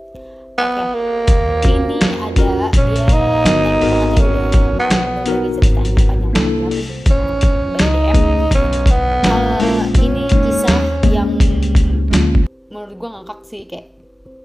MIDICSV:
0, 0, Header, 1, 6, 480
1, 0, Start_track
1, 0, Key_signature, -6, "minor"
1, 0, Tempo, 722892
1, 849, Time_signature, 4, 2, 24, 8
1, 8278, End_track
2, 0, Start_track
2, 0, Title_t, "Tine electric piano"
2, 0, Program_c, 0, 4
2, 1083, Note_on_c, 0, 61, 62
2, 1091, Note_on_c, 0, 65, 61
2, 1095, Note_on_c, 0, 66, 53
2, 1101, Note_on_c, 0, 70, 74
2, 1561, Note_off_c, 0, 61, 0
2, 1567, Note_off_c, 0, 65, 0
2, 1569, Note_on_c, 0, 61, 75
2, 1570, Note_off_c, 0, 66, 0
2, 1575, Note_on_c, 0, 65, 65
2, 1576, Note_off_c, 0, 70, 0
2, 1578, Note_on_c, 0, 66, 66
2, 1584, Note_on_c, 0, 70, 81
2, 1757, Note_off_c, 0, 61, 0
2, 1760, Note_off_c, 0, 65, 0
2, 1761, Note_off_c, 0, 66, 0
2, 1764, Note_off_c, 0, 70, 0
2, 2288, Note_on_c, 0, 59, 64
2, 2295, Note_on_c, 0, 63, 58
2, 2300, Note_on_c, 0, 66, 63
2, 2305, Note_on_c, 0, 70, 77
2, 2520, Note_off_c, 0, 59, 0
2, 2526, Note_off_c, 0, 63, 0
2, 2528, Note_on_c, 0, 59, 71
2, 2529, Note_off_c, 0, 66, 0
2, 2534, Note_on_c, 0, 63, 60
2, 2537, Note_off_c, 0, 70, 0
2, 2537, Note_on_c, 0, 66, 55
2, 2545, Note_on_c, 0, 70, 74
2, 3310, Note_off_c, 0, 59, 0
2, 3313, Note_off_c, 0, 63, 0
2, 3314, Note_off_c, 0, 66, 0
2, 3318, Note_off_c, 0, 70, 0
2, 3492, Note_on_c, 0, 59, 65
2, 3497, Note_on_c, 0, 63, 67
2, 3503, Note_on_c, 0, 66, 70
2, 3506, Note_on_c, 0, 70, 88
2, 4176, Note_off_c, 0, 59, 0
2, 4178, Note_off_c, 0, 63, 0
2, 4181, Note_off_c, 0, 66, 0
2, 4183, Note_off_c, 0, 70, 0
2, 4203, Note_on_c, 0, 58, 69
2, 4208, Note_on_c, 0, 62, 64
2, 4214, Note_on_c, 0, 64, 70
2, 4217, Note_on_c, 0, 69, 84
2, 4507, Note_off_c, 0, 58, 0
2, 4510, Note_off_c, 0, 62, 0
2, 4513, Note_off_c, 0, 64, 0
2, 4514, Note_off_c, 0, 69, 0
2, 5402, Note_on_c, 0, 57, 80
2, 5405, Note_on_c, 0, 61, 62
2, 5412, Note_on_c, 0, 63, 65
2, 5418, Note_on_c, 0, 68, 92
2, 5593, Note_off_c, 0, 57, 0
2, 5595, Note_off_c, 0, 61, 0
2, 5599, Note_off_c, 0, 63, 0
2, 5601, Note_off_c, 0, 68, 0
2, 6126, Note_on_c, 0, 56, 62
2, 6129, Note_on_c, 0, 58, 58
2, 6137, Note_on_c, 0, 61, 56
2, 6142, Note_on_c, 0, 65, 73
2, 6315, Note_off_c, 0, 56, 0
2, 6317, Note_off_c, 0, 58, 0
2, 6321, Note_off_c, 0, 61, 0
2, 6323, Note_off_c, 0, 65, 0
2, 6368, Note_on_c, 0, 56, 74
2, 6376, Note_on_c, 0, 58, 60
2, 6382, Note_on_c, 0, 61, 70
2, 6385, Note_on_c, 0, 64, 65
2, 6427, Note_on_c, 0, 65, 80
2, 6432, Note_off_c, 0, 64, 0
2, 6779, Note_off_c, 0, 56, 0
2, 6783, Note_off_c, 0, 58, 0
2, 6786, Note_off_c, 0, 61, 0
2, 6809, Note_off_c, 0, 65, 0
2, 6849, Note_on_c, 0, 56, 69
2, 6853, Note_on_c, 0, 58, 58
2, 6858, Note_on_c, 0, 61, 50
2, 6867, Note_on_c, 0, 63, 65
2, 7211, Note_off_c, 0, 56, 0
2, 7214, Note_off_c, 0, 58, 0
2, 7216, Note_off_c, 0, 61, 0
2, 7221, Note_off_c, 0, 63, 0
2, 7325, Note_on_c, 0, 56, 89
2, 7328, Note_on_c, 0, 58, 70
2, 7334, Note_on_c, 0, 59, 67
2, 7342, Note_on_c, 0, 68, 85
2, 7381, Note_on_c, 0, 61, 81
2, 7387, Note_off_c, 0, 59, 0
2, 8012, Note_off_c, 0, 56, 0
2, 8014, Note_off_c, 0, 58, 0
2, 8021, Note_off_c, 0, 68, 0
2, 8038, Note_off_c, 0, 61, 0
2, 8038, Note_on_c, 0, 56, 68
2, 8045, Note_on_c, 0, 58, 58
2, 8046, Note_on_c, 0, 61, 65
2, 8052, Note_on_c, 0, 65, 79
2, 8231, Note_off_c, 0, 56, 0
2, 8235, Note_off_c, 0, 58, 0
2, 8236, Note_off_c, 0, 61, 0
2, 8239, Note_off_c, 0, 65, 0
2, 8278, End_track
3, 0, Start_track
3, 0, Title_t, "Tenor saxophone"
3, 0, Program_c, 1, 66
3, 385, Note_on_c, 1, 59, 95
3, 628, Note_on_c, 1, 58, 93
3, 638, Note_off_c, 1, 59, 0
3, 1578, Note_off_c, 1, 58, 0
3, 1841, Note_on_c, 1, 61, 89
3, 2074, Note_on_c, 1, 63, 112
3, 2084, Note_off_c, 1, 61, 0
3, 2762, Note_off_c, 1, 63, 0
3, 2762, Note_on_c, 1, 63, 65
3, 2787, Note_on_c, 1, 61, 89
3, 2797, Note_off_c, 1, 63, 0
3, 3171, Note_off_c, 1, 61, 0
3, 3184, Note_on_c, 1, 59, 78
3, 3627, Note_off_c, 1, 59, 0
3, 4717, Note_on_c, 1, 61, 88
3, 5192, Note_on_c, 1, 63, 100
3, 5202, Note_off_c, 1, 61, 0
3, 5661, Note_off_c, 1, 63, 0
3, 5674, Note_on_c, 1, 61, 88
3, 5915, Note_on_c, 1, 59, 101
3, 5925, Note_off_c, 1, 61, 0
3, 6382, Note_off_c, 1, 59, 0
3, 6392, Note_on_c, 1, 58, 72
3, 6495, Note_off_c, 1, 58, 0
3, 6629, Note_on_c, 1, 61, 85
3, 7552, Note_off_c, 1, 61, 0
3, 8278, End_track
4, 0, Start_track
4, 0, Title_t, "Upright bass"
4, 0, Program_c, 2, 32
4, 851, Note_on_c, 2, 39, 81
4, 1224, Note_off_c, 2, 39, 0
4, 1333, Note_on_c, 2, 41, 77
4, 1787, Note_off_c, 2, 41, 0
4, 1816, Note_on_c, 2, 34, 96
4, 2269, Note_off_c, 2, 34, 0
4, 2290, Note_on_c, 2, 31, 95
4, 2517, Note_off_c, 2, 31, 0
4, 2533, Note_on_c, 2, 32, 83
4, 3138, Note_off_c, 2, 32, 0
4, 3254, Note_on_c, 2, 35, 73
4, 3707, Note_off_c, 2, 35, 0
4, 3732, Note_on_c, 2, 32, 91
4, 4186, Note_off_c, 2, 32, 0
4, 4216, Note_on_c, 2, 36, 86
4, 4669, Note_off_c, 2, 36, 0
4, 4690, Note_on_c, 2, 33, 85
4, 5063, Note_off_c, 2, 33, 0
4, 5177, Note_on_c, 2, 37, 77
4, 5629, Note_off_c, 2, 37, 0
4, 5652, Note_on_c, 2, 35, 101
4, 6106, Note_off_c, 2, 35, 0
4, 6128, Note_on_c, 2, 33, 90
4, 6356, Note_off_c, 2, 33, 0
4, 6371, Note_on_c, 2, 34, 79
4, 6977, Note_off_c, 2, 34, 0
4, 7088, Note_on_c, 2, 39, 73
4, 7544, Note_off_c, 2, 39, 0
4, 7571, Note_on_c, 2, 37, 88
4, 8026, Note_off_c, 2, 37, 0
4, 8041, Note_on_c, 2, 38, 76
4, 8278, Note_off_c, 2, 38, 0
4, 8278, End_track
5, 0, Start_track
5, 0, Title_t, "Muted upright bass strokes"
5, 1243, Note_on_c, 9, 29, 40
5, 1309, Note_off_c, 9, 29, 0
5, 3166, Note_on_c, 9, 29, 43
5, 3233, Note_off_c, 9, 29, 0
5, 5085, Note_on_c, 9, 29, 44
5, 5152, Note_off_c, 9, 29, 0
5, 7003, Note_on_c, 9, 29, 45
5, 7069, Note_off_c, 9, 29, 0
5, 8278, End_track
6, 0, Start_track
6, 0, Title_t, "Drums"
6, 847, Note_on_c, 9, 42, 68
6, 849, Note_on_c, 9, 36, 108
6, 913, Note_off_c, 9, 42, 0
6, 916, Note_off_c, 9, 36, 0
6, 1078, Note_on_c, 9, 42, 72
6, 1094, Note_on_c, 9, 36, 88
6, 1145, Note_off_c, 9, 42, 0
6, 1160, Note_off_c, 9, 36, 0
6, 1333, Note_on_c, 9, 42, 73
6, 1338, Note_on_c, 9, 38, 95
6, 1399, Note_off_c, 9, 42, 0
6, 1404, Note_off_c, 9, 38, 0
6, 1568, Note_on_c, 9, 42, 70
6, 1569, Note_on_c, 9, 36, 79
6, 1634, Note_off_c, 9, 42, 0
6, 1636, Note_off_c, 9, 36, 0
6, 1814, Note_on_c, 9, 36, 89
6, 1817, Note_on_c, 9, 42, 82
6, 1880, Note_off_c, 9, 36, 0
6, 1884, Note_off_c, 9, 42, 0
6, 1963, Note_on_c, 9, 42, 50
6, 2029, Note_off_c, 9, 42, 0
6, 2045, Note_on_c, 9, 36, 98
6, 2053, Note_on_c, 9, 42, 70
6, 2111, Note_off_c, 9, 36, 0
6, 2119, Note_off_c, 9, 42, 0
6, 2295, Note_on_c, 9, 42, 83
6, 2298, Note_on_c, 9, 38, 100
6, 2361, Note_off_c, 9, 42, 0
6, 2365, Note_off_c, 9, 38, 0
6, 2532, Note_on_c, 9, 46, 48
6, 2599, Note_off_c, 9, 46, 0
6, 2766, Note_on_c, 9, 42, 65
6, 2768, Note_on_c, 9, 36, 93
6, 2832, Note_off_c, 9, 42, 0
6, 2835, Note_off_c, 9, 36, 0
6, 3003, Note_on_c, 9, 42, 67
6, 3014, Note_on_c, 9, 36, 89
6, 3070, Note_off_c, 9, 42, 0
6, 3080, Note_off_c, 9, 36, 0
6, 3257, Note_on_c, 9, 42, 76
6, 3261, Note_on_c, 9, 38, 95
6, 3323, Note_off_c, 9, 42, 0
6, 3328, Note_off_c, 9, 38, 0
6, 3490, Note_on_c, 9, 42, 64
6, 3557, Note_off_c, 9, 42, 0
6, 3733, Note_on_c, 9, 36, 95
6, 3741, Note_on_c, 9, 42, 84
6, 3800, Note_off_c, 9, 36, 0
6, 3807, Note_off_c, 9, 42, 0
6, 3884, Note_on_c, 9, 42, 44
6, 3950, Note_off_c, 9, 42, 0
6, 3965, Note_on_c, 9, 36, 94
6, 3974, Note_on_c, 9, 42, 63
6, 4031, Note_off_c, 9, 36, 0
6, 4040, Note_off_c, 9, 42, 0
6, 4218, Note_on_c, 9, 42, 75
6, 4221, Note_on_c, 9, 38, 111
6, 4284, Note_off_c, 9, 42, 0
6, 4288, Note_off_c, 9, 38, 0
6, 4457, Note_on_c, 9, 46, 44
6, 4524, Note_off_c, 9, 46, 0
6, 4687, Note_on_c, 9, 42, 62
6, 4689, Note_on_c, 9, 36, 99
6, 4753, Note_off_c, 9, 42, 0
6, 4755, Note_off_c, 9, 36, 0
6, 4921, Note_on_c, 9, 42, 69
6, 4933, Note_on_c, 9, 36, 95
6, 4987, Note_off_c, 9, 42, 0
6, 5000, Note_off_c, 9, 36, 0
6, 5171, Note_on_c, 9, 42, 78
6, 5176, Note_on_c, 9, 38, 99
6, 5238, Note_off_c, 9, 42, 0
6, 5242, Note_off_c, 9, 38, 0
6, 5408, Note_on_c, 9, 36, 97
6, 5408, Note_on_c, 9, 42, 68
6, 5475, Note_off_c, 9, 36, 0
6, 5475, Note_off_c, 9, 42, 0
6, 5651, Note_on_c, 9, 36, 90
6, 5655, Note_on_c, 9, 42, 80
6, 5718, Note_off_c, 9, 36, 0
6, 5722, Note_off_c, 9, 42, 0
6, 5795, Note_on_c, 9, 42, 51
6, 5861, Note_off_c, 9, 42, 0
6, 5882, Note_on_c, 9, 36, 100
6, 5889, Note_on_c, 9, 42, 72
6, 5949, Note_off_c, 9, 36, 0
6, 5956, Note_off_c, 9, 42, 0
6, 6133, Note_on_c, 9, 42, 73
6, 6137, Note_on_c, 9, 38, 96
6, 6200, Note_off_c, 9, 42, 0
6, 6203, Note_off_c, 9, 38, 0
6, 6373, Note_on_c, 9, 46, 54
6, 6439, Note_off_c, 9, 46, 0
6, 6603, Note_on_c, 9, 42, 61
6, 6606, Note_on_c, 9, 36, 94
6, 6670, Note_off_c, 9, 42, 0
6, 6673, Note_off_c, 9, 36, 0
6, 6835, Note_on_c, 9, 42, 65
6, 6851, Note_on_c, 9, 36, 87
6, 6901, Note_off_c, 9, 42, 0
6, 6917, Note_off_c, 9, 36, 0
6, 7088, Note_on_c, 9, 42, 85
6, 7093, Note_on_c, 9, 38, 100
6, 7155, Note_off_c, 9, 42, 0
6, 7160, Note_off_c, 9, 38, 0
6, 7325, Note_on_c, 9, 42, 61
6, 7327, Note_on_c, 9, 36, 97
6, 7391, Note_off_c, 9, 42, 0
6, 7393, Note_off_c, 9, 36, 0
6, 7571, Note_on_c, 9, 36, 100
6, 7575, Note_on_c, 9, 42, 85
6, 7637, Note_off_c, 9, 36, 0
6, 7641, Note_off_c, 9, 42, 0
6, 7719, Note_on_c, 9, 42, 47
6, 7786, Note_off_c, 9, 42, 0
6, 7802, Note_on_c, 9, 36, 91
6, 7811, Note_on_c, 9, 42, 65
6, 7868, Note_off_c, 9, 36, 0
6, 7877, Note_off_c, 9, 42, 0
6, 8055, Note_on_c, 9, 42, 83
6, 8058, Note_on_c, 9, 38, 98
6, 8121, Note_off_c, 9, 42, 0
6, 8125, Note_off_c, 9, 38, 0
6, 8200, Note_on_c, 9, 36, 79
6, 8266, Note_off_c, 9, 36, 0
6, 8278, End_track
0, 0, End_of_file